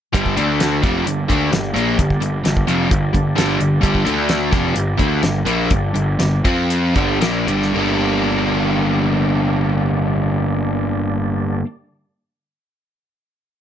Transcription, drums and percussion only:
0.14 kick loud
0.14 closed hi-hat medium
0.26 kick medium
0.37 closed hi-hat medium
0.60 snare medium
0.60 closed hi-hat medium
0.84 kick loud
0.84 snare soft
0.84 closed hi-hat medium
1.07 closed hi-hat medium
1.30 kick medium
1.30 closed hi-hat medium
1.53 snare loud
1.53 closed hi-hat loud
1.76 closed hi-hat medium
1.99 kick loud
1.99 closed hi-hat medium
2.10 kick medium
2.22 closed hi-hat medium
2.45 snare loud
2.45 closed hi-hat medium
2.57 kick medium
2.68 closed hi-hat medium
2.91 kick loud
2.91 closed hi-hat medium
3.14 kick medium
3.14 closed hi-hat medium
3.38 snare loud
3.38 closed hi-hat loud
3.60 closed hi-hat medium
3.83 kick loud
3.83 closed hi-hat medium
3.95 kick medium
4.07 closed hi-hat medium
4.29 snare loud
4.29 closed hi-hat medium
4.53 kick loud
4.53 snare soft
4.53 closed hi-hat medium
4.76 closed hi-hat loud
4.99 kick medium
4.99 closed hi-hat medium
5.23 snare loud
5.23 closed hi-hat loud
5.47 closed hi-hat medium
5.71 kick loud
5.71 closed hi-hat medium
5.96 closed hi-hat medium
6.20 snare loud
6.20 closed hi-hat medium
6.45 kick loud
6.45 closed hi-hat medium
6.70 closed hi-hat medium
6.96 kick medium
6.96 closed hi-hat medium
7.22 snare loud
7.22 closed hi-hat medium
7.48 closed hi-hat medium
7.62 snare soft

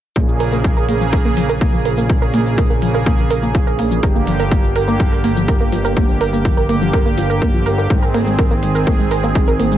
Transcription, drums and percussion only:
0.16 kick loud
0.16 shaker medium
0.28 shaker soft
0.40 open hi-hat medium
0.53 shaker medium
0.64 kick loud
0.64 shaker medium
0.77 shaker soft
0.89 open hi-hat medium
1.01 shaker medium
1.13 kick loud
1.13 shaker medium
1.25 shaker soft
1.37 open hi-hat medium
1.49 shaker medium
1.61 kick loud
1.61 shaker medium
1.74 shaker soft
1.85 open hi-hat medium
1.98 shaker medium
2.10 kick loud
2.10 shaker medium
2.22 shaker soft
2.34 open hi-hat loud
2.46 shaker medium
2.58 kick loud
2.58 shaker soft
2.70 shaker soft
2.82 open hi-hat medium
2.94 shaker medium
3.06 kick loud
3.06 shaker soft
3.19 shaker soft
3.31 open hi-hat loud
3.43 shaker medium
3.55 kick loud
3.55 shaker medium
3.67 shaker soft
3.79 open hi-hat medium
3.91 shaker medium
4.03 kick loud
4.03 shaker soft
4.15 shaker soft
4.27 open hi-hat loud
4.40 shaker medium
4.51 kick loud
4.51 shaker soft
4.64 shaker soft
4.76 open hi-hat medium
4.88 shaker medium
5.00 kick loud
5.00 shaker soft
5.12 shaker soft
5.24 open hi-hat loud
5.36 shaker medium
5.48 kick loud
5.48 shaker soft
5.61 shaker soft
5.72 open hi-hat medium
5.85 shaker medium
5.97 kick loud
5.97 shaker soft
6.09 shaker soft
6.21 open hi-hat loud
6.33 shaker medium
6.45 kick loud
6.45 shaker soft
6.57 shaker soft
6.69 open hi-hat medium
6.82 shaker medium
6.93 kick loud
6.93 shaker soft
7.06 shaker soft
7.18 open hi-hat loud
7.30 shaker medium
7.42 kick loud
7.42 shaker soft
7.54 shaker soft
7.66 open hi-hat medium
7.78 shaker medium
7.90 kick loud
7.90 shaker medium
8.03 shaker soft
8.14 open hi-hat loud
8.27 shaker medium
8.39 kick loud
8.39 shaker soft
8.51 shaker soft
8.63 open hi-hat medium
8.75 shaker medium
8.87 kick loud
8.87 shaker soft
8.99 shaker soft
9.11 open hi-hat medium
9.23 shaker medium
9.35 kick loud
9.35 shaker soft
9.48 shaker soft
9.60 open hi-hat medium
9.72 shaker medium

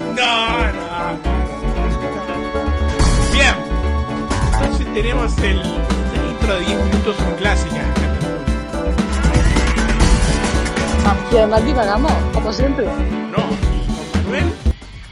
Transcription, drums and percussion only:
5.38 kick loud
5.38 closed hi-hat loud
5.64 closed hi-hat medium
5.64 high conga medium
5.90 snare loud
5.90 clap loud
5.90 closed hi-hat loud
5.90 muted conga soft
6.15 kick medium
6.15 closed hi-hat medium
6.15 low conga medium
6.42 kick medium
6.42 closed hi-hat medium
6.42 high conga medium
6.67 closed hi-hat medium
6.67 muted conga soft
6.67 high conga medium
6.92 snare loud
6.92 clap medium
6.92 closed hi-hat medium
6.92 high conga medium
7.19 closed hi-hat medium
7.19 muted conga soft
7.19 low conga loud
7.45 kick loud
7.45 closed hi-hat loud
7.70 closed hi-hat medium
7.70 high conga medium
7.96 snare loud
7.96 clap medium
7.96 closed hi-hat loud
8.21 closed hi-hat medium
8.21 low conga medium
8.48 kick medium
8.48 closed hi-hat medium
8.48 muted conga soft
8.48 high conga medium
8.73 closed hi-hat medium
8.73 high conga medium
8.98 snare loud
8.98 clap medium
8.98 closed hi-hat medium
8.98 high conga medium
9.24 kick medium
9.24 closed hi-hat medium
9.24 muted conga soft
9.24 low conga loud
9.50 kick loud
9.50 closed hi-hat loud
9.50 muted conga soft
9.76 closed hi-hat medium
9.76 muted conga soft
9.76 high conga medium
10.02 snare loud
10.02 clap medium
10.02 closed hi-hat medium
10.02 muted conga soft
10.27 kick medium
10.27 closed hi-hat medium
10.27 low conga medium
10.54 kick medium
10.54 closed hi-hat medium
10.54 muted conga soft
10.54 high conga medium
10.79 closed hi-hat medium
10.79 muted conga soft
10.79 high conga medium
11.04 snare loud
11.04 clap medium
11.04 closed hi-hat medium
11.04 muted conga soft
11.04 high conga medium
11.31 closed hi-hat medium
11.31 muted conga soft
11.31 low conga loud
11.57 kick loud
11.57 closed hi-hat medium
11.57 muted conga soft
11.82 closed hi-hat medium
11.82 high conga medium
12.08 snare loud
12.08 clap loud
12.08 closed hi-hat loud
12.33 kick medium
12.33 closed hi-hat medium
12.33 low conga medium
12.60 kick loud
12.60 muted conga soft
12.60 high conga medium
12.60 low conga medium
12.86 high conga medium
13.11 muted conga soft
13.11 high conga medium
13.37 snare medium
13.37 low conga loud
13.50 snare medium
13.63 kick loud
13.63 closed hi-hat loud
13.63 muted conga soft
13.89 open hi-hat medium
13.89 muted conga soft
13.89 high conga medium
14.14 snare loud
14.14 clap medium
14.14 closed hi-hat loud
14.14 muted conga soft
14.39 open hi-hat medium
14.39 muted conga soft
14.39 low conga medium
14.66 kick medium
14.66 closed hi-hat medium
14.66 high conga medium

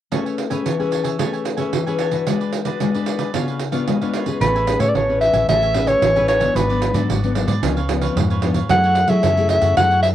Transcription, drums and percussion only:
0.12 pandeiro medium
0.26 pandeiro soft
0.38 pandeiro soft
0.51 pandeiro soft
0.66 pandeiro medium
0.80 pandeiro soft
0.92 pandeiro soft
1.04 pandeiro soft
1.19 pandeiro medium
1.34 pandeiro soft
1.45 pandeiro medium
1.58 pandeiro soft
1.73 pandeiro medium
1.87 pandeiro soft
1.99 pandeiro medium
2.11 pandeiro soft
2.27 pandeiro medium
2.41 pandeiro soft
2.53 pandeiro medium
2.65 pandeiro soft
2.80 pandeiro medium
2.95 pandeiro soft
3.06 pandeiro medium
3.19 pandeiro soft
3.34 pandeiro medium
3.48 pandeiro soft
3.60 pandeiro medium
3.72 pandeiro soft
3.88 pandeiro medium
4.02 pandeiro soft
4.14 pandeiro medium
4.26 pandeiro soft
4.41 pandeiro medium
4.56 pandeiro soft
4.67 pandeiro medium
4.80 pandeiro medium
4.95 pandeiro medium
5.09 pandeiro soft
5.21 pandeiro medium
5.33 pandeiro soft
5.49 pandeiro medium
5.62 pandeiro soft
5.74 pandeiro medium
5.87 pandeiro soft
6.02 pandeiro medium
6.16 pandeiro soft
6.28 pandeiro medium
6.41 pandeiro soft
6.56 pandeiro medium
6.70 pandeiro soft
6.82 pandeiro medium
6.94 pandeiro medium
7.10 pandeiro medium
7.24 pandeiro soft
7.35 pandeiro medium
7.48 pandeiro medium
7.63 pandeiro medium
7.77 pandeiro soft
7.89 pandeiro medium
8.02 pandeiro soft
8.17 pandeiro medium
8.30 pandeiro soft
8.42 pandeiro medium
8.54 pandeiro soft
8.69 pandeiro medium
8.84 pandeiro soft
8.95 pandeiro medium
9.08 pandeiro medium
9.23 pandeiro medium
9.37 pandeiro soft
9.49 pandeiro medium
9.61 pandeiro soft
9.77 pandeiro medium
9.91 pandeiro soft
10.03 pandeiro medium

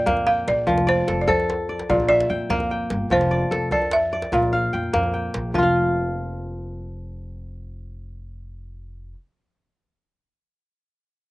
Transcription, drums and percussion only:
0.07 djembe slap medium
0.07 djembe bass medium
0.17 djembe tone medium
0.27 djembe slap soft
0.48 djembe slap medium
0.68 djembe bass medium
0.78 djembe slap medium
0.78 djembe tone medium
0.99 djembe slap soft
1.08 djembe slap medium
1.29 djembe bass medium
1.40 djembe tone medium
1.50 djembe slap medium
1.79 djembe slap medium
1.90 djembe bass medium
2.00 djembe tone medium
2.20 djembe slap medium
2.50 djembe slap medium
2.50 djembe bass medium
2.60 djembe slap soft
2.60 djembe tone medium
2.70 djembe slap soft
2.90 djembe slap medium
3.10 djembe slap soft
3.10 djembe bass medium
3.21 djembe slap medium
3.21 djembe tone soft
3.52 djembe slap medium
3.62 djembe slap soft
3.71 djembe bass medium
3.82 djembe tone medium
3.91 djembe slap medium
4.02 djembe slap soft
4.12 djembe slap soft
4.22 djembe slap medium
4.32 djembe slap soft
4.32 djembe bass medium
4.42 djembe tone medium
4.73 djembe slap soft
4.83 djembe slap soft
4.94 djembe slap medium
4.94 djembe bass medium
5.03 djembe tone medium
5.34 djembe slap medium
5.54 djembe bass medium

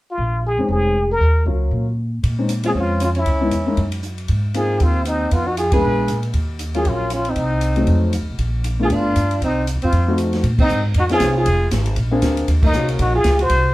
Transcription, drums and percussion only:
2.23 kick soft
2.23 ride medium
2.49 hi-hat pedal medium
2.49 ride medium
2.63 ride medium
2.75 kick soft
3.00 hi-hat pedal soft
3.00 ride medium
3.15 ride soft
3.26 kick soft
3.26 ride medium
3.51 hi-hat pedal soft
3.51 ride medium
3.77 kick soft
3.77 ride soft
3.92 ride medium
4.03 hi-hat pedal soft
4.18 ride soft
4.28 kick soft
4.28 ride soft
4.54 hi-hat pedal soft
4.54 ride medium
4.80 kick soft
4.80 ride soft
5.05 hi-hat pedal medium
5.05 ride medium
5.31 kick soft
5.31 ride medium
5.57 hi-hat pedal soft
5.57 ride medium
5.72 kick medium
5.72 ride medium
6.08 hi-hat pedal medium
6.08 ride soft
6.23 ride soft
6.33 kick soft
6.33 ride soft
6.59 hi-hat pedal soft
6.59 ride medium
6.74 ride soft
6.85 kick soft
6.85 ride soft
7.10 hi-hat pedal medium
7.10 ride medium
7.25 ride soft
7.36 kick soft
7.36 ride soft
7.61 hi-hat pedal soft
7.61 ride medium
7.76 ride soft
7.87 kick soft
7.87 ride soft
8.13 hi-hat pedal soft
8.13 ride medium
8.39 kick soft
8.39 ride medium
8.64 hi-hat pedal soft
8.64 ride soft
8.90 kick soft
8.90 ride soft
9.16 hi-hat pedal soft
9.16 ride medium
9.31 ride soft
9.42 kick soft
9.42 ride soft
9.67 hi-hat pedal soft
9.67 ride medium
9.82 ride soft
9.92 kick soft
9.92 ride soft
10.18 hi-hat pedal soft
10.18 ride soft
10.33 snare soft
10.33 ride soft
10.44 kick soft
10.44 ride medium
10.58 kick medium
10.58 crash medium
10.69 hi-hat pedal medium
10.94 kick soft
10.94 ride medium
11.09 snare soft
11.09 ride soft
11.20 kick soft
11.20 snare medium
11.20 hi-hat pedal soft
11.20 ride medium
11.46 kick soft
11.46 ride medium
11.71 kick soft
11.71 snare medium
11.71 hi-hat pedal medium
11.71 ride medium
11.86 ride soft
11.96 kick soft
11.96 ride medium
12.22 kick soft
12.22 snare medium
12.22 hi-hat pedal medium
12.22 ride medium
12.37 ride soft
12.48 kick soft
12.48 ride medium
12.63 kick medium
12.63 crash medium
12.73 hi-hat pedal soft
12.88 ride soft
12.99 kick soft
12.99 ride medium
13.24 kick soft
13.24 snare medium
13.24 hi-hat pedal soft
13.24 ride medium
13.39 ride soft
13.49 kick soft
13.49 ride medium

